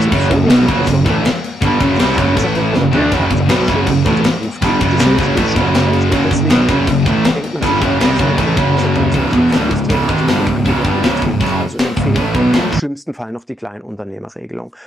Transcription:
Already playing: A1 A2 E3 A3
0.11 F#1 F#2 C#3 F#3, kick, crash
0.31 F#1 F#2 C#3, kick, crash
0.47 B1 B2 F#3 B3, snare, crash
0.67 F#1 F#2 C#3 F#3, kick, crash
0.86 F#1 F#2 C#3, kick, crash
1.04 A1 A2 E3 A3, kick, crash
1.25 snare, crash
1.44 crash
1.61 G1 G2 D3 G3, kick, crash
1.80 F#1 F#2 C#3 F#3, kick, crash
1.98 C2 C3 G3 C4, snare, crash
2.17 F#1 F#2 C#3 F#3, kick, crash
2.36 A1 A2 E3 A3, kick, crash
2.55 crash
2.74 F#1 F#2 C#3, snare
2.92 D2 D3 A3 D4, floor tom
3.11 F#1 F#2 C#3 F#3, kick, crash
3.30 F#1 F#2 C#3, kick, crash
3.49 B1 B2 F#3 B3, snare, crash
3.68 F#1 F#2 C#3 F#3, kick, crash
3.87 F#1 F#2 C#3, kick, crash
4.05 A1 A2 E3 A3, kick, crash
4.24 snare, crash
4.43 crash
4.62 G1 G2 D3 G3, kick, crash
4.81 F#1 F#2 C#3 F#3, kick, crash
4.99 C2 C3 G3 C4, snare, crash
5.18 F#1 F#2 C#3 F#3, kick, crash
5.37 A1 A2 E3 A3, kick, crash
5.56 F#1 F#2 C#3 F#3, kick, crash
5.74 snare, crash
5.93 crash
6.12 F#1 F#2 C#3 F#3, kick, crash
6.31 F#1 F#2 C#3, kick, crash
6.49 B1 B2 F#3 B3, snare, crash
6.68 F#1 F#2 C#3 F#3, kick, crash
6.87 F#1 F#2 C#3, kick, crash
7.06 A1 A2 E3 A3, kick, crash
7.24 snare, crash
7.44 crash
7.62 G1 G2 D3 G3, kick, crash
7.81 F#1 F#2 C#3 F#3, kick, crash
8.00 C2 C3 G3 C4, snare, crash
8.19 F#1 F#2 C#3 F#3, kick, crash
8.37 A1 A2 E3 A3, kick, crash
8.57 F#1 F#2 C#3 F#3, kick, crash
8.77 snare
8.96 floor tom
9.14 C#1 C#2 G#2 C#3, kick, open hi-hat
9.32 E1 E2 B2 E3, kick
9.51 D1 D2 A2 D3, snare, open hi-hat
9.71 C#1 C#2 G#2, kick
9.89 C#1 C#2 G#2 C#3, kick, open hi-hat
10.07 G#1 G#2 D#3 G#3, kick
10.26 G1 G2 D3 G3, snare, open hi-hat
10.46 C#1 C#2 G#2, kick
10.64 C#1 C#2 G#2 C#3, kick, open hi-hat
10.83 G1 G2 D3 G3, kick
11.01 C#1 C#2 G#2 C#3, snare, open hi-hat
11.21 C#1 C#2 G#2, kick
11.40 F#1 F#2 C#3 F#3, kick, open hi-hat
11.78 snare, open hi-hat
11.97 C#1 C#2 G#2, kick
12.14 A1 A2 E3 A3, kick, open hi-hat
12.34 B1 B2 F#3 B3, kick
12.52 A1 A2 E3 A3, snare, open hi-hat
12.71 A1 A2 E3, kick

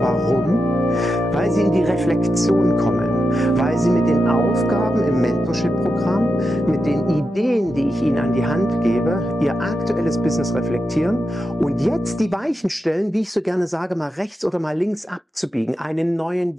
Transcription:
Already playing: A#1 D#3 G3 A#3 D#5
0.47 A#1 F3 A#3 C4 D5
0.96 A#3
1.45 D#4
1.98 D4 D5
3.10 C4
3.66 F3 A#3 C4 D#5
4.85 A3
5.47 D#3 G3 C4 D#5
7.67 A#1 F3 A#3 D5

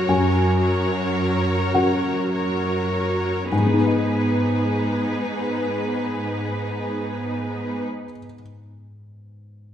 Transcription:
Already playing: F#3 C#4 F#4 A#4 C#5 A#5
0.09 F#2 G#5
0.63 F#3 F#4 A#4 C#5
1.74 F#2 C#4 F#4 A#4 F#5
2.33 F#3 F#4 A#4 C#5
3.52 G#2 B3 D#4 G#4 B4 G#5
3.59 G#3
3.66 B3
3.73 D#4
3.80 B4
3.87 D#5

